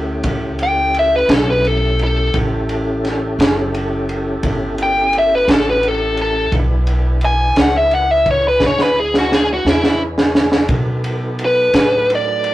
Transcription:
Already playing: D2 A3 C#4 E4 G4
0.23 C#2, kick, ride
0.59 ride
0.63 G5
0.94 ride
0.99 E5
1.16 B4
1.29 B1, snare, ride
1.34 A4
1.50 B4
1.65 A4, ride
1.99 ride
2.04 A4
2.33 A1 C#4 E4 G4 A4, kick, ride
2.69 ride
3.05 snare, ride
3.39 F#1, snare, ride
3.74 ride
4.09 ride
4.43 G1, kick, ride
4.78 ride
4.83 G5
5.13 ride
5.18 E5
5.35 B4
5.48 A1, snare, ride
5.52 A4
5.70 B4
5.83 ride
5.88 A4
6.17 ride
6.22 A4
6.52 B1 D4 E4 G#4 B4, kick, ride
6.87 ride
7.21 ride
7.25 G#5
7.56 C#2, snare, ride
7.61 F#5
7.78 E5
7.91 F#5, ride
8.11 E5
8.26 kick, ride
8.31 C#5
8.48 B4
8.60 D2, kick, snare
8.66 C#5
8.79 snare
8.83 B4
9.00 G#4
9.14 snare
9.18 F#4
9.32 G#4, snare
9.54 F#4
9.65 E2, snare
9.70 E4
9.84 snare
10.18 snare
10.35 snare
10.52 snare
10.68 B2 F#3 D#4 A4 B4, kick, ride
11.04 ride
11.39 ride
11.45 B4
11.74 A2, snare, ride
12.10 ride
12.15 D5
12.44 ride

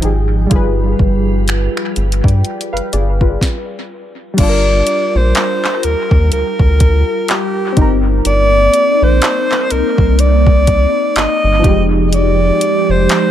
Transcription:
Already playing: F3 D#4 G5
0.01 G#1 F3 D#4 G4, closed hi-hat
0.05 G#4
0.47 G3 F4
0.51 G1 G3 F4 G#4 B4, kick, closed hi-hat
0.56 B4
0.99 G1, kick
1.48 finger snap, closed hi-hat
1.77 finger snap
1.96 G1, closed hi-hat
2.12 closed hi-hat
2.24 G2 D5 G5, kick
2.28 closed hi-hat
2.45 closed hi-hat
2.61 closed hi-hat
2.73 G1 B4 F5
2.77 closed hi-hat
2.93 G1 G#4 D5, closed hi-hat
3.21 F4 B4, kick
3.41 kick, snare
4.34 G3 D4
4.38 G1 G3 F4 A#4 D5, kick, closed hi-hat, crash
4.43 A4
4.49 A#4
4.87 closed hi-hat
5.15 A#1 C5
5.35 clap, closed hi-hat
5.65 clap
5.83 D#2 A#4, closed hi-hat
6.11 D#2, kick
6.32 D2 A#4, closed hi-hat
6.59 D2, kick
6.80 kick, closed hi-hat
7.28 G4, clap, closed hi-hat
7.72 A#3 C4 D#4
7.76 G1 C4 D#4, kick, closed hi-hat
7.82 A#4
8.25 G1 D5, closed hi-hat
8.74 closed hi-hat
9.02 A#1 C5
9.22 clap, closed hi-hat
9.52 clap
9.71 C2 A#4, closed hi-hat
9.98 C2, kick
10.19 D5, closed hi-hat
10.47 kick
10.67 kick, closed hi-hat
11.16 G1 D#5, clap, closed hi-hat
11.44 G1
11.59 F3 D#4
11.64 F1 F3 G#3 D#4 G4, kick, closed hi-hat
11.69 G#3
12.08 D#5
12.13 D5, closed hi-hat
12.61 closed hi-hat
12.89 F1 C5
13.09 clap, closed hi-hat

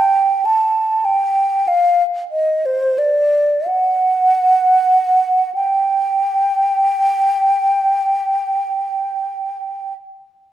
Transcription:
Already playing: G5
0.45 A5
1.05 G5
1.68 F5
2.31 D#5
2.66 C5
2.98 D5
3.68 F#5
5.55 G5

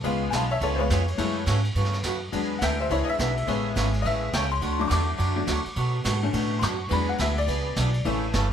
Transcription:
0.04 C#2 C#3 G#3 B3 F4 G#4, kick, ride
0.30 B1 C#3 G#3 B3 F4 G#4 F5 G#5, kick, snare, hi-hat pedal, ride
0.35 A5
0.51 C#5 E5
0.60 C#2 C#3 G#3 B3 F4 G#4 A4 C#5, kick, ride
0.76 G#3 B3 F4 C5
0.80 C#5
0.90 F2 C#3 G#3 B3 F4 G#4, kick, snare, hi-hat pedal, ride
1.08 ride
1.18 F#2 C#3 E3 G#3 A3 C#4 E4 F#4, kick, ride
1.46 G#2 C#3 E3 A3 C#4 F#4, kick, snare, hi-hat pedal, ride
1.64 ride
1.75 G2 C#3 E3 A3 C#4 F#4, kick, ride
1.85 snare
1.93 snare, ride
2.03 F#2 C#3 E3 A3 C#4 F#4, kick, snare, hi-hat pedal, ride
2.32 E2 E3 F#3 G#3 B3 D4 G#4, kick, ride
2.59 D2 E3 B3 D4 G#4 E5 F#5, kick, snare, hi-hat pedal, ride
2.63 G5
2.80 C5 E5
2.90 C#2 E3 B3 D4 E4 G#4 C#5, kick, ride
3.05 D#5
3.09 E5
3.19 B1 E3 B3 D4 G#4, kick, snare, hi-hat pedal, ride
3.37 ride
3.47 A1 C#3 E3 G#3 A3 B3 C#4 G#4, kick, ride
3.76 G#1 C#3 E3 A3 C#4 G#4, kick, snare, hi-hat pedal, ride
3.94 ride
4.02 A1 C#3 E3 A3 C#4 G#4 D#5, kick, ride
4.06 E5
4.33 C#2 C#3 E3 A3 C#4 G#4 G5, kick, snare, hi-hat pedal, ride
4.52 C6
4.61 D2 D3 F#3 A3 D4 F#4, kick, ride
4.79 F#3 A3 D4 D6
4.88 E2 D3 F#3 A3 D4 F#4 C#6, kick, snare, hi-hat pedal, ride
4.92 D6
5.18 F#2 D3 F#3 A3 D4 F#4, kick, ride
5.36 F#3 A3 D4
5.47 D2 D3 F#3 A3 D4 F#4, kick, snare, hi-hat pedal, ride
5.65 muted upright bass stroke, ride
5.76 B2 F#3 A3 D4 F#4, kick, ride
6.04 G#2 B2 F#3 A3 D4 F#4, kick, snare, hi-hat pedal, ride
6.22 D3 A3 C#4
6.33 A2 B2 F#3 A3 D4 F#4, kick, ride
6.59 F#2 B2 F#3 A3 D4 F#4 C6, kick, snare, hi-hat pedal, ride
6.63 C#6
6.89 E2 E3 F#3 G#3 B3 D4 G#4 B5, kick, ride
7.09 F#5
7.19 D2 E3 B3 D4 G#4 E5, kick, snare, hi-hat pedal, ride
7.38 D5, ride
7.47 C#2 E3 B3 D4 G#4, kick, ride
7.76 B1 E3 B3 D4 G#4, kick, snare, hi-hat pedal, ride
7.94 ride
8.05 A1 C#3 E3 A3 C#4 A4, kick, ride
8.33 G1 C#3 E3 A3 C#4 A4, kick, snare, hi-hat pedal, ride

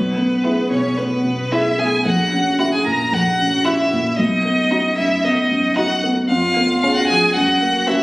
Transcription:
Already playing: B1 B3 B4
0.17 B3
0.44 E4 G#4
0.70 B2 C#4 C#5
0.98 B3 B4
1.24 B2
1.52 E4 G#4 E5
1.78 B3 G#4 G#5
2.05 A#1 F#4 F#5
2.32 C#4
2.59 E4 F#4 F#5
2.72 G#4 G#5
2.86 A#2 A#4 A#5
3.12 A#1 F#4 F#5
3.39 C#4
3.65 E4 F#4 E5
3.92 A#2
4.18 B1 D#4 D#5
4.45 B3
4.71 D#4 F#4
4.96 F#2 E4 E5
5.24 B3 D#4 D#5
5.51 F#2
5.76 D#4 F#4 F#5
6.04 B3
6.29 F2 F4 F5
6.56 B3
6.82 C#4 F4 G#4 F5
6.96 F#4 F#5
7.07 F3 G#4 G#5
7.34 F#2 F#4 F#5
7.61 A#3
7.87 A#3 C#4 E4 F#4 E5

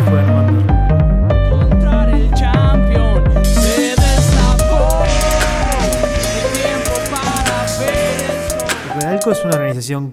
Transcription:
Already playing: G2 D#3, downlifter
0.07 G3 D5
0.28 A#3 D#5
0.48 D#4
0.69 G1 G2 G5
0.89 G2 D#3 D#5
1.00 G1
1.10 G3
1.20 A#2
1.30 G1 G2 D5
1.51 G2 D3 C5
1.61 G1
1.71 G1 G3 D5
1.92 A#3 D#5
2.13 D4
2.32 A#1 G2 G5
2.54 G2 D3 D#5
2.64 G1
2.74 G3 D5
2.85 A#1
2.95 G1 G2 D5
3.15 D3 C5
3.26 G1
3.36 G3 D5
3.56 A1 A#3 D#5
3.77 D4
3.98 G1 G2 G5
4.18 A#2 D3 D5
4.28 G1
4.38 G3
4.59 D#5, closed hi-hat, impact
4.80 C5
4.90 closed hi-hat
5.00 D5
5.21 D#5, closed hi-hat
5.31 closed hi-hat
5.41 clap, closed hi-hat
5.62 G5
5.72 closed hi-hat
5.83 D#5
5.93 closed hi-hat
6.03 D5
6.23 D#5, closed hi-hat
6.44 C5
6.55 closed hi-hat
6.64 D5
6.85 D#5, closed hi-hat
6.95 closed hi-hat
7.06 closed hi-hat
7.16 closed hi-hat
7.26 G5
7.36 closed hi-hat
7.47 D#5, clap, closed hi-hat
7.67 open hi-hat
7.88 D5, closed hi-hat
8.09 C5
8.19 closed hi-hat
8.29 D5
8.50 D#5, closed hi-hat
8.60 closed hi-hat
8.70 clap, closed hi-hat
8.90 G5
9.01 closed hi-hat
9.11 D#5
9.21 closed hi-hat
9.32 D5
9.52 D5, closed hi-hat

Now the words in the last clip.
fue armando Redalco. Encontrar el champion se tiempo para ver Redalco es una organización